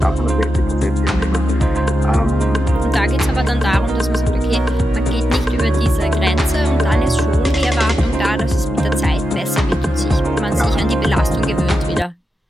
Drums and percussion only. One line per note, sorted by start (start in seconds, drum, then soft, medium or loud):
0.02 kick medium
0.02 high bongo medium
0.02 shaker medium
0.16 shaker soft
0.28 shaker medium
0.43 cross-stick loud
0.43 low bongo medium
0.43 shaker medium
0.54 kick loud
0.54 low conga medium
0.54 shaker medium
0.69 shaker medium
0.81 low bongo medium
0.81 low conga medium
0.81 shaker medium
0.96 shaker medium
1.08 kick medium
1.08 clap medium
1.08 high bongo medium
1.08 shaker medium
1.22 cross-stick loud
1.22 shaker medium
1.35 cross-stick medium
1.35 shaker medium
1.49 low bongo medium
1.49 shaker medium
1.61 kick loud
1.61 low conga medium
1.61 shaker medium
1.76 shaker medium
1.88 cross-stick medium
1.88 high bongo soft
1.88 low bongo medium
1.88 shaker loud
2.02 shaker soft
2.14 kick medium
2.14 high bongo medium
2.14 shaker medium
2.29 shaker soft
2.41 shaker medium
2.55 cross-stick loud
2.55 low bongo medium
2.55 shaker medium
2.67 kick loud
2.67 low conga medium
2.67 shaker medium
2.82 shaker medium
2.94 cross-stick medium
2.94 low bongo medium
2.94 low conga medium
2.94 shaker medium
3.08 shaker medium
3.20 kick medium
3.20 clap loud
3.20 high bongo medium
3.20 shaker medium
3.35 shaker soft
3.47 cross-stick medium
3.47 shaker medium
3.61 cross-stick medium
3.61 low bongo medium
3.61 shaker medium
3.73 kick loud
3.73 low conga medium
3.73 shaker medium
3.88 shaker medium
4.00 cross-stick medium
4.00 high bongo medium
4.00 low bongo medium
4.00 shaker loud
4.15 cross-stick medium
4.15 shaker medium
4.26 kick medium
4.26 high bongo medium
4.26 shaker medium
4.41 shaker soft
4.53 shaker medium
4.67 cross-stick loud
4.67 low bongo medium
4.67 shaker medium
4.79 kick loud
4.79 low conga medium
4.79 shaker medium
4.94 shaker medium
5.06 low bongo medium
5.06 low conga medium
5.06 shaker medium
5.21 shaker medium
5.33 kick medium
5.33 clap loud
5.33 high bongo medium
5.33 shaker medium
5.47 cross-stick medium
5.47 shaker medium
5.59 cross-stick medium
5.59 shaker medium
5.74 low bongo medium
5.74 shaker medium
5.86 kick loud
5.86 low conga medium
5.86 shaker medium
6.00 shaker medium
6.12 cross-stick medium
6.12 high bongo medium
6.12 low bongo medium
6.12 shaker loud
6.27 cross-stick medium
6.27 shaker soft
6.39 kick medium
6.39 clap loud
6.39 high bongo medium
6.39 shaker medium
6.53 shaker soft
6.66 shaker medium
6.80 cross-stick medium
6.80 high bongo medium
6.80 low bongo medium
6.80 shaker medium
6.91 kick loud
6.91 low conga medium
6.91 shaker medium
7.07 mid tom medium
7.07 shaker medium
7.19 cross-stick loud
7.19 low bongo medium
7.19 low conga medium
7.19 shaker medium
7.33 kick loud
7.33 shaker medium
7.45 kick medium
7.45 snare medium
7.45 high bongo medium
7.45 shaker medium
7.54 snare medium
7.60 snare medium
7.60 shaker medium
7.72 snare medium
7.72 shaker medium
7.81 snare medium
7.86 snare medium
7.86 low bongo medium
7.86 shaker medium
7.98 kick loud
7.98 low conga medium
7.98 shaker medium
8.13 shaker medium
8.25 cross-stick medium
8.25 high bongo soft
8.25 low bongo soft
8.25 shaker medium
8.39 cross-stick medium
8.39 shaker medium
8.51 kick medium
8.51 high bongo medium
8.51 shaker medium
8.66 shaker soft
8.78 shaker medium
8.92 cross-stick loud
8.92 low bongo medium
8.92 shaker medium
9.04 kick loud
9.04 low conga medium
9.04 shaker medium
9.19 shaker medium
9.31 low bongo medium
9.31 low conga medium
9.31 shaker medium
9.46 shaker medium
9.57 kick medium
9.57 clap loud
9.57 high bongo medium
9.57 shaker medium
9.72 cross-stick medium
9.72 shaker medium
9.84 cross-stick medium
9.84 shaker medium
9.99 low bongo medium
9.99 shaker medium
10.11 kick loud
10.11 low conga medium
10.11 shaker medium
10.25 shaker medium
10.37 cross-stick medium
10.37 high bongo soft
10.37 low bongo soft
10.37 shaker loud
10.52 shaker medium
10.64 kick medium
10.64 high bongo medium
10.64 shaker medium
10.78 shaker soft
10.90 shaker medium
11.05 cross-stick loud
11.05 low bongo medium
11.05 shaker medium
11.16 kick loud
11.16 low conga medium
11.16 shaker medium
11.31 shaker medium
11.43 cross-stick medium
11.43 low bongo medium
11.43 low conga medium
11.43 shaker medium
11.58 shaker medium
11.70 kick medium
11.70 clap medium
11.70 high bongo medium
11.70 shaker medium
11.84 shaker medium
11.97 cross-stick medium
11.97 shaker loud